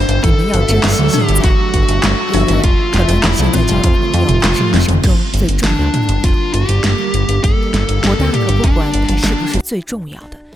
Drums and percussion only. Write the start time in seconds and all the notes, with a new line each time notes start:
0.09 closed hi-hat
0.24 kick, closed hi-hat
0.54 closed hi-hat
0.69 closed hi-hat
0.84 snare, clap, closed hi-hat
1.14 mid tom, open hi-hat
1.29 closed hi-hat
1.44 kick, closed hi-hat
1.74 kick, closed hi-hat
1.89 closed hi-hat
2.03 snare, clap, closed hi-hat
2.34 open hi-hat
2.48 closed hi-hat
2.64 kick, closed hi-hat
2.94 snare, closed hi-hat
3.09 closed hi-hat
3.24 snare, clap, closed hi-hat
3.54 kick, mid tom, open hi-hat
3.69 closed hi-hat
3.84 kick, closed hi-hat
4.14 closed hi-hat
4.29 closed hi-hat, mid tom
4.44 snare, clap, closed hi-hat
4.59 mid tom
4.74 snare, open hi-hat
4.89 closed hi-hat, mid tom
5.04 kick, closed hi-hat, crash
5.34 closed hi-hat
5.49 closed hi-hat
5.64 snare, closed hi-hat
5.94 closed hi-hat, mid tom
6.09 closed hi-hat
6.24 kick, closed hi-hat
6.54 closed hi-hat
6.69 closed hi-hat
6.84 snare, closed hi-hat
7.14 closed hi-hat
7.29 closed hi-hat
7.44 kick, closed hi-hat
7.74 snare, closed hi-hat
7.89 closed hi-hat
8.04 snare, closed hi-hat
8.34 closed hi-hat, mid tom
8.49 closed hi-hat
8.64 kick, closed hi-hat
8.94 closed hi-hat
9.09 closed hi-hat
9.24 snare, closed hi-hat
9.54 closed hi-hat